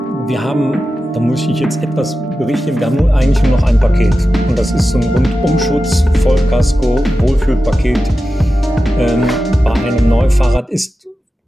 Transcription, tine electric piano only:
0.00 3.00 A#3 soft
0.00 0.96 D4 medium
0.51 1.86 D#4 medium
2.54 3.17 D4 soft
3.22 4.07 A3 medium
3.89 5.25 F3 medium
4.08 5.40 A3 medium
4.34 5.70 G3 medium
4.54 5.85 A#3 medium
5.47 6.78 C4 medium
6.60 7.95 D4 medium
7.50 8.62 D#4 medium
8.18 9.53 D4 medium
8.63 9.99 D#4 medium
8.82 10.14 G4 medium
10.21 10.57 F4 medium

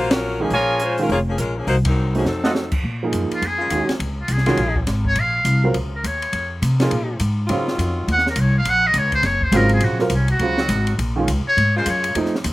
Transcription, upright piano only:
0.40 0.50 D#3 medium
0.40 0.51 G#3 medium
0.40 0.51 C#4 medium
0.40 0.51 D#4 medium
0.99 1.09 D#3 medium
0.99 1.09 G#3 medium
0.99 1.10 C#4 medium
0.99 1.10 F4 medium
2.15 2.25 A3 medium
2.15 2.25 C4 medium
2.15 2.25 D#4 medium
2.15 2.26 F#4 medium
2.45 2.54 A3 medium
2.45 2.55 C4 medium
2.45 2.55 D#4 medium
2.45 2.55 F#4 medium
3.03 3.40 F3 medium
3.03 3.41 A#3 medium
3.03 3.41 D#4 medium
3.03 3.41 G#4 medium
3.71 3.87 D#3 medium
3.71 3.88 G#3 soft
3.71 3.88 C#4 soft
3.71 3.88 F#4 medium
4.47 4.57 D#3 medium
4.47 4.57 G#3 medium
4.47 4.57 C#4 medium
4.47 4.57 F#4 medium
5.64 5.74 F#3 medium
5.64 5.74 C4 medium
5.64 5.74 F4 medium
5.64 5.74 A#4 medium
6.81 6.90 F3 medium
6.81 6.91 A#3 medium
6.81 6.91 D#4 medium
6.81 6.92 G#4 medium
7.49 7.66 C#3 medium
7.49 7.66 F#3 medium
7.49 7.66 C4 soft
7.49 7.66 F4 medium
9.52 9.96 C#3 medium
9.52 9.97 F#3 medium
9.52 9.97 C4 medium
9.52 9.97 F4 medium
10.00 10.10 F#3 medium
10.00 10.10 C4 medium
10.00 10.11 F4 medium
10.00 10.11 A#4 medium
10.40 10.57 C#3 medium
10.40 10.57 F#3 medium
10.40 10.57 C4 soft
10.40 10.58 F4 medium
11.16 11.27 D#3 medium
11.16 11.27 G#3 medium
11.16 11.27 C#4 medium
11.16 11.27 F4 medium
12.16 12.32 F3 medium
12.16 12.32 A3 medium
12.16 12.32 C4 medium
12.16 12.33 D#4 medium

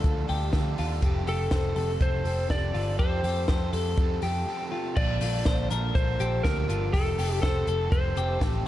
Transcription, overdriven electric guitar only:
0.03 0.29 F3 medium
0.03 0.29 D4 medium
0.03 0.28 F4 medium
0.03 0.26 A4 medium
0.28 0.52 D4 soft
0.28 0.52 F4 medium
0.28 0.52 A4 medium
0.52 0.77 D3 medium
0.52 0.78 F3 medium
0.52 0.78 D4 loud
0.52 0.76 F4 loud
0.52 0.75 A4 loud
0.76 1.02 D4 medium
0.76 1.03 F4 medium
0.76 1.02 A4 medium
1.01 1.27 F3 medium
1.01 1.27 C4 medium
1.01 1.26 G4 medium
1.01 1.25 A4 loud
1.26 1.50 C4 soft
1.26 1.51 G4 soft
1.26 1.51 A4 medium
1.50 1.76 F3 medium
1.50 1.76 C4 medium
1.50 1.75 G4 medium
1.50 1.73 A4 medium
1.75 2.00 C4 soft
1.75 2.01 G4 soft
1.75 2.00 A4 medium
2.00 2.25 F3 medium
2.00 2.26 C4 medium
2.00 2.25 G4 medium
2.00 2.23 A4 medium
2.24 2.49 C4 soft
2.24 2.49 G4 soft
2.24 2.50 A4 medium
2.49 2.74 F3 medium
2.49 2.75 C4 medium
2.49 2.73 G4 medium
2.49 2.72 A4 medium
2.73 2.98 C4 soft
2.73 2.98 G4 soft
2.73 2.99 A4 medium
2.98 3.24 F3 medium
2.98 3.24 C4 medium
2.98 3.23 G4 medium
2.98 3.22 A4 medium
3.23 3.48 C4 soft
3.23 3.48 G4 soft
3.23 3.48 A4 medium
3.48 3.73 F3 medium
3.48 3.74 C4 medium
3.48 3.73 G4 medium
3.48 3.71 A4 medium
3.73 3.98 C4 medium
3.73 3.99 G4 medium
3.73 3.98 A4 medium
3.98 4.23 F3 medium
3.98 4.24 C4 medium
3.98 4.23 G4 medium
3.98 4.21 A4 medium
4.23 4.46 C4 medium
4.23 4.47 G4 medium
4.23 4.47 A4 medium
4.46 4.72 F3 loud
4.46 4.72 C4 loud
4.46 4.72 G4 medium
4.46 4.70 A4 loud
4.71 4.97 C4 soft
4.71 4.97 G4 medium
4.71 4.96 A4 medium
4.96 5.21 A#2 medium
4.96 5.21 D3 medium
4.96 5.21 F3 medium
4.96 5.22 A#3 medium
4.96 5.21 D4 medium
4.96 5.20 A4 medium
5.21 5.45 F3 soft
5.21 5.45 A#3 soft
5.21 5.46 D4 soft
5.21 5.46 A4 medium
5.45 5.70 A#2 medium
5.45 5.70 D3 medium
5.45 5.71 F3 medium
5.45 5.71 A#3 medium
5.45 5.70 D4 medium
5.45 5.68 A4 medium
5.70 5.93 F3 medium
5.70 5.94 A#3 medium
5.70 5.95 D4 medium
5.70 5.95 A4 medium
5.94 6.19 F3 medium
5.94 6.20 A#3 medium
5.94 6.19 D4 medium
5.94 6.17 A4 medium
6.19 6.44 F3 soft
6.19 6.44 A#3 medium
6.19 6.44 D4 medium
6.19 6.44 A4 medium
6.44 6.69 A#2 medium
6.44 6.69 D3 medium
6.44 6.69 F3 medium
6.44 6.68 A#3 medium
6.44 6.68 D4 medium
6.44 6.66 A4 loud
6.67 6.91 F3 soft
6.67 6.93 A#3 soft
6.67 6.93 D4 soft
6.67 6.93 A4 medium
6.92 7.18 F3 medium
6.92 7.18 C4 medium
6.92 7.17 G4 medium
6.92 7.15 A4 medium
7.16 7.41 C4 soft
7.16 7.41 G4 medium
7.16 7.42 A4 medium
7.41 7.67 F3 medium
7.41 7.67 C4 medium
7.41 7.66 G4 medium
7.41 7.64 A4 medium
7.66 7.90 C4 soft
7.66 7.91 G4 medium
7.66 7.91 A4 medium
7.90 8.16 F3 medium
7.90 8.16 C4 medium
7.90 8.15 G4 medium
7.90 8.14 A4 medium
8.15 8.39 C4 soft
8.15 8.40 G4 medium
8.15 8.40 A4 medium
8.39 8.65 F3 medium
8.39 8.65 C4 medium
8.39 8.66 G4 medium
8.39 8.64 A4 medium

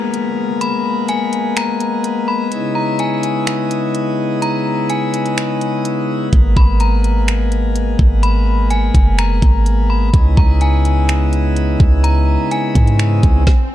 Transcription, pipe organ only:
0.00 10.10 G#3 medium
0.00 2.48 A#3 medium
0.00 10.10 B3 medium
2.52 6.29 C#3 medium
2.52 6.29 D#4 medium
2.52 6.29 E4 medium
6.33 10.10 A#3 medium
10.13 13.44 C#3 medium
10.13 13.44 G#3 medium
10.13 13.43 B3 medium
10.13 13.44 D#4 medium
10.13 13.44 E4 medium

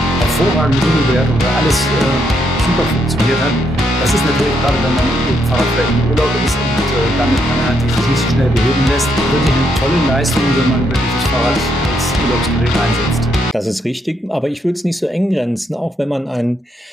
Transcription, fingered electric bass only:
0.00 0.19 F1 medium
0.22 0.49 D#1 medium
0.51 0.79 D#1 medium
0.81 1.09 A#1 medium
1.10 1.38 D#1 medium
1.41 1.68 B1 medium
1.70 1.98 C#2 loud
2.00 2.28 D#1 medium
2.30 2.58 F1 medium
2.60 2.87 D#1 loud
2.90 3.17 D#1 medium
3.19 3.47 A#1 loud
3.50 3.77 D#1 medium
3.79 4.07 B1 loud
4.09 4.37 C#2 loud
4.39 4.67 D#1 loud
4.68 4.96 F1 medium
4.98 5.26 D#1 medium
5.28 5.56 D#1 medium
5.58 5.86 A#1 medium
5.88 6.16 D#1 medium
6.18 6.46 B1 loud
6.48 6.76 C#2 medium
6.78 7.33 F#1 medium
7.37 7.65 D#1 medium
7.67 7.95 D#1 medium
7.97 8.25 A#1 medium
8.27 8.55 D#1 medium
8.57 8.85 B1 loud
8.87 9.15 C#2 medium
9.17 9.45 D#1 medium
9.47 9.75 F1 loud
9.76 10.04 D#1 medium
10.07 10.34 D#1 medium
10.37 10.65 A#1 loud
10.67 10.95 D#1 medium
10.95 11.24 B1 loud
11.26 11.54 C#2 medium
11.57 11.84 D#1 medium
11.85 12.13 F1 medium
12.15 12.43 D#1 loud
12.45 12.73 D#1 medium
12.74 13.03 A#1 medium
13.04 13.33 D#1 medium
13.34 13.51 B1 loud

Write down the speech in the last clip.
hervorragende Google-Bewertung, weil alles äh, super funktioniert hat. Das ist natürlich gerade, wenn man mit dem Fahrrad vielleicht im Urlaub ist und äh, dann eine Panne hat, die sich nicht so schnell beheben lässt, wirklich eine tolle Leistung, wenn man wirklich das Fahrrad als Urlaubsgerät einsetzt. Das ist richtig, aber ich würde es nicht so eng grenzen, auch wenn man ein,